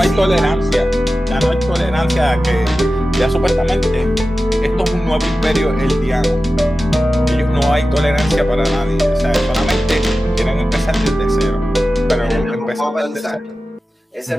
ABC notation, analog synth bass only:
X:1
M:4/4
L:1/8
Q:"Swing 16ths" 1/4=87
K:Ephr
V:1 name="Analog synth bass" clef=bass
E,,,4 B,,,4 | E,,,4 F,,,4 | E,,,4 B,,,4 | E,,,4 F,,,4 |
E,,,4 z4 |]